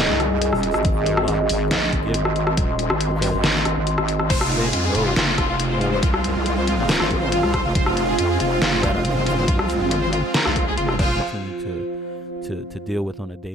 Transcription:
Already playing: G#4 D#5 A#5
0.09 C2
0.20 cross-stick, closed hi-hat
0.42 closed hi-hat
0.53 D#1 C6, cross-stick
0.63 closed hi-hat
0.74 G#1, cross-stick
0.85 G#1, kick, closed hi-hat
1.06 closed hi-hat
1.17 cross-stick
1.28 G#1, closed hi-hat
1.49 G#1, open hi-hat
1.71 A#1, snare, closed hi-hat
1.93 G#1, kick, closed hi-hat
2.14 closed hi-hat
2.25 cross-stick
2.36 closed hi-hat
2.47 cross-stick
2.57 D#1, kick, closed hi-hat
2.79 closed hi-hat
2.90 G#1, cross-stick
3.01 closed hi-hat
3.22 open hi-hat
3.33 G#1
3.44 snare, closed hi-hat
3.65 G#1, cross-stick, closed hi-hat
3.76 G#1
3.87 closed hi-hat
3.98 G#1, cross-stick
4.08 closed hi-hat
4.19 cross-stick
4.30 F1 G#3 C4 F4 C5, kick, closed hi-hat, crash, downlifter
4.41 F4 C5, cross-stick
4.52 F4, closed hi-hat
4.63 G#4
4.73 F2 F4, closed hi-hat
4.84 G#4
4.90 F5
4.95 F1 F4, closed hi-hat
5.06 F4
5.16 F#1 F4, snare, closed hi-hat
5.27 F4
5.38 F1 F4, kick, cross-stick, closed hi-hat
5.49 F4
5.60 F4, closed hi-hat
5.71 C5
5.81 F4, closed hi-hat
5.92 C5
6.03 C2 F4, kick, closed hi-hat
6.14 F4, cross-stick
6.24 closed hi-hat
6.35 C2 F4
6.46 F4, closed hi-hat
6.57 C5
6.67 F4, closed hi-hat
6.78 F4
6.89 A#4, snare, closed hi-hat
7.00 G#1 F4, cross-stick
7.11 F4, kick, closed hi-hat
7.22 C5
7.32 F4, closed hi-hat
7.43 C2 F4, cross-stick
7.54 C5, kick, cross-stick, closed hi-hat
7.65 F1 F4
7.75 F1 C5, kick, closed hi-hat
7.86 F4, cross-stick
7.97 F4, closed hi-hat
8.08 G#4
8.19 F2 F4, closed hi-hat
8.30 G#4
8.40 F1 F4, closed hi-hat
8.51 F4
8.62 F#1 F4, snare, closed hi-hat
8.73 F4
8.83 F1 F4, kick, cross-stick, closed hi-hat
8.94 F4
9.05 F4, closed hi-hat
9.16 C5
9.26 F4, closed hi-hat
9.37 C5
9.48 C2 F4, kick, closed hi-hat
9.59 F4, cross-stick
9.70 closed hi-hat
9.80 G#1 F4
9.91 F4, closed hi-hat
10.02 C5
10.13 F4, closed hi-hat
10.24 F4
10.34 A#4, snare, closed hi-hat
10.45 C2 F4, cross-stick
10.56 F4, kick, closed hi-hat
10.67 C2 G#4
10.77 F1 F4, closed hi-hat
10.88 F4, cross-stick
10.99 F1 F3 F4 G#4 C5, kick, crash
11.06 C5
11.34 F5

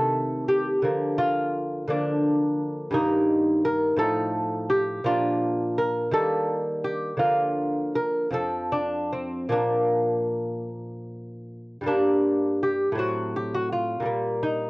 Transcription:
Already playing: C3 D#3 A3 A4
0.48 G4
0.82 D3 F3 A#3
1.18 F4
1.88 D3 F3 A#3 D4
2.91 G2 D#3 A#3 D#4
3.65 A#4
3.96 A2 F3 D#4 A4
4.70 G4
5.04 A#2 F3 D4 F4
5.78 A#4
6.11 D#3 G3 A#3 A4
6.84 G4
7.17 D3 F3 A#3 F4
7.95 A#4
8.31 F2 F3 C4 A4
8.72 D4
9.13 C4
9.49 A#2 F3 A#3 D4
11.81 G2 G3
11.86 A#3 D4
12.63 G4
12.92 A2 F#3
12.98 C4 F#4
13.36 G4
13.55 F#4
13.73 F4
14.00 A#2 G3
14.05 A#3
14.43 D#4

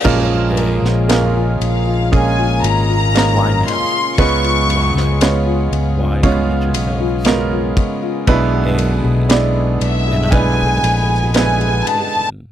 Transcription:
Already playing: C#4 F4 C#5 F5
0.04 A#1 A#2 C#3 F3 G#3 A#3 C#4 F4 G#4 A#4, kick, crash
0.32 F4
0.57 A#4, ride
0.82 A#1 F4, snare
1.08 G#3 A#3 C#4 F4 A#4, snare, ride
1.35 F4
1.60 A#1 C#4, ride
1.64 F5
1.87 F4
2.12 A#2 G#3 A#3 C#4 F4 G#4 A#4, kick, ride
2.16 G#5
2.39 F4
2.63 G#1 A#4 A#5, ride
2.90 F4
3.15 G#3 A#3 C#4 F4 A#4, snare, ride
3.41 F4
3.67 C#4 C6, ride
3.92 F4
4.18 C#2 C#3 G#3 B3 C#4 F4 B4 C#6, kick, ride
4.44 F4, ride
4.69 B4, ride
4.95 C#2 F4, snare
5.21 G#3 B3 C#4 F4 B4 C#5, snare, ride
5.46 F4
5.71 C#2 C#4, ride
5.98 F4
6.23 C#3 G#3 B3 C#4 F4 B4 C#5, kick, ride
6.50 F4
6.74 B1 B4, ride
7.00 F4
7.25 G#3 B3 C#4 F4 A#4 B4, snare, ride
7.52 F4
7.77 C#4, kick, ride
8.02 F4
8.27 B1 B2 D3 G#3 B3 D4 E4 B4, kick, ride
8.53 G#4
8.78 B4, ride
9.04 B1 G#4
9.29 G#3 B3 D4 E4 B4 D5, snare, ride
9.56 G#4
9.81 B1 D4 E5, ride
10.07 G#4
10.31 G#3 B3 D4 E4 B4 G#5, kick, ride
10.58 G#4
10.83 A#1 B4, ride
11.09 G#4
11.34 G#3 B3 D4 E4 B4 G#5, snare, ride
11.60 G#4, ride
11.84 D4 A5, ride

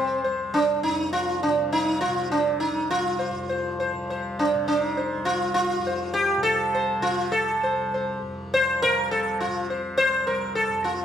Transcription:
Already playing: C2 F2 C3 C4 C5
0.22 C2 C5
0.54 D4
0.83 F2 D#4
1.13 F4
1.43 C3 D4
1.73 D#4
2.01 F4
2.08 C3
2.32 D4
2.60 D#4
2.69 C2
2.91 F4
3.19 C5
3.30 F2
3.49 C5
3.80 C5
3.93 C3
4.10 C5
4.39 D4
4.54 C3
4.68 D4
4.83 D#4
4.97 C5
5.14 C2
5.25 F4
5.54 F4
5.78 F2
5.87 C5
6.14 G4
6.37 C3
6.43 A4
6.75 C5
7.00 C3 F4
7.32 A4
7.61 C2 C5
7.94 C5
8.22 F2
8.54 C5
8.82 C3 A#4
9.11 A4
9.41 F4
9.47 C3
9.70 C5
9.98 C5
10.06 C2
10.27 A#4
10.55 A4
10.69 F2
10.84 F4

